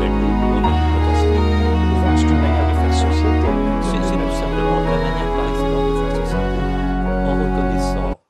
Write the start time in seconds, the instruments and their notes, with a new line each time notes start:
Already playing: sub bass G#1, grand piano G#2 D#3 B3 F#4 G#4 B5, harmonium G#3 F#4 D#5, cello G#3, viola C#4, violin section D#4
0.20 grand piano G#4
0.31 viola B3
0.42 grand piano F#4
0.64 grand piano D#2 A#5, sub bass D#2, cello A#3, harmonium A#3 F#4, viola D#4, violin section F#4
0.90 grand piano A#2
1.00 violin section G#4
1.13 grand piano A#3
1.34 cello G#3, grand piano F#4, violin section A#4
1.60 grand piano A#3
1.70 cello F#3, violin section F#4
1.83 grand piano F#4
2.05 grand piano D#2 F#5, cello A#3, viola D#4, violin section D#4
2.30 grand piano A#2
2.44 violin section E4
2.54 grand piano A#3
2.76 cello A#3, viola C#4, grand piano F#4, violin section F#4
3.01 grand piano A#3
3.12 viola D#4, violin section D#4
3.24 grand piano F#4
3.45 sub bass E1, grand piano E2 G#4, cello G#3, harmonium C#4 G#4 C#5, viola E4
3.49 violin section C#4
3.72 grand piano E3
3.81 cello F#3
3.97 grand piano C#4
4.15 cello E3, viola C#4, violin section E4, grand piano C#5
4.42 grand piano G#4
4.51 viola D#4, violin section G#4, grand piano B4
4.65 grand piano C#5
4.85 grand piano E2 C#5, viola E4, violin section A#4
5.11 grand piano E3
5.22 violin section G#4
5.34 grand piano C#4
5.57 cello E3, viola C#4, grand piano C#5
5.83 grand piano G#4
5.95 grand piano B4
6.06 grand piano C#5
6.14 grand piano A#4
6.30 sub bass F#1, grand piano F#2 B4, cello F#3, viola C#4, violin section F#4, harmonium F#4 F#5
6.58 grand piano C#3
6.83 grand piano C#4
7.06 violin section C#4, grand piano A#4 C#5
7.32 grand piano F#4
7.55 grand piano C#5
7.79 grand piano F#2
8.02 grand piano C#3